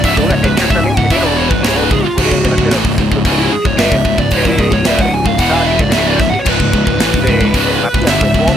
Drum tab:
CC |----------------|x---------------|----------------|x---------------|
HH |o---o---o---o---|----o---o---o---|o---o---o---o---|----o---o---o---|
SD |----o-------o---|----o-------o---|----o-------o-o-|----o-------o--o|
BD |oooo-o-oo--o--o-|oooo-oooo--o-ooo|oooo-o-oo--o--o-|oooo-oooo--o-ooo|